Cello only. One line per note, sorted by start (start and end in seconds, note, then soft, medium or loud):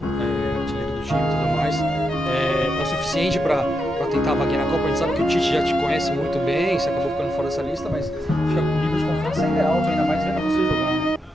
1.10 1.47 G#4 soft
1.45 1.80 F4 soft
1.79 2.14 D#4 soft
2.12 2.48 F4 soft
2.47 2.82 F#4 soft
2.80 3.14 G#4 soft
3.13 4.12 F4 medium
4.12 5.21 D#4 medium
5.19 6.24 C#4 medium
6.22 7.77 F4 soft
9.36 9.72 C#4 soft
9.71 10.06 B3 soft
10.04 10.39 C#4 soft
10.37 11.16 D#4 medium